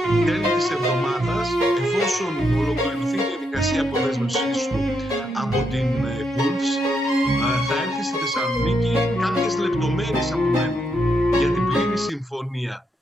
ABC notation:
X:1
M:3/4
L:1/8
Q:1/4=150
K:Db
V:1 name="Violin section"
z2 f2 f2 | z2 f2 f2 | z2 f2 f2 | z2 g2 g2 |
z2 f2 g2 | z2 b a b c' | d'2 b a d' c' | [K:Bbm] z2 f2 f2 |
z2 =a2 a2 | z2 b2 b2 |]
V:2 name="Violin section"
z2 e2 e2 | z2 d2 d2 | z2 d2 d2 | z2 d2 d2 |
z2 d2 c2 | z2 d2 d2 | z2 d2 d2 | [K:Bbm] z2 d2 d2 |
z2 e2 e2 | z2 d2 d2 |]
V:3 name="Viola section"
z2 c2 c2 | z2 B2 B2 | z2 B2 B2 | z2 B2 B2 |
z2 A2 A2 | z2 A2 A2 | z2 A2 A2 | [K:Bbm] z2 D2 D2 |
z2 C2 C2 | z2 D2 D2 |]
V:4 name="Clarinet"
z6 | z6 | z6 | z6 |
z6 | z6 | z4 z c | [K:Bbm] B3 G F2 |
E3 F E E | F3 G A2 |]
V:5 name="Cello section"
F E F G F G | F3 A G F | E2 D3 z | E D C B, D C |
D C B, A, B, C | D6- | D4 z C | [K:Bbm] B,3 G, F,2 |
E,3 F, E, E, | F,3 G, A,2 |]
V:6 name="Double bass section" clef=bass
=A,,,2 z4 | B,,,2 z4 | B,,,2 z4 | G,,,2 z4 |
A,,,2 z2 A,,,2 | D,,2 z4 | D,,2 z4 | [K:Bbm] B,,,2 z4 |
C,,2 z4 | B,,,2 z4 |]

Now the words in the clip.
τέλη της εβδομάδας εφόσον ολοκληρωθεί η διαδικασία αποδέσμευσής του από την ε, Wolves ε, θα έρθει στη Θεσσαλονίκη κάποιες λεπτομέρειες απομένουν για την πλήρη συμφωνία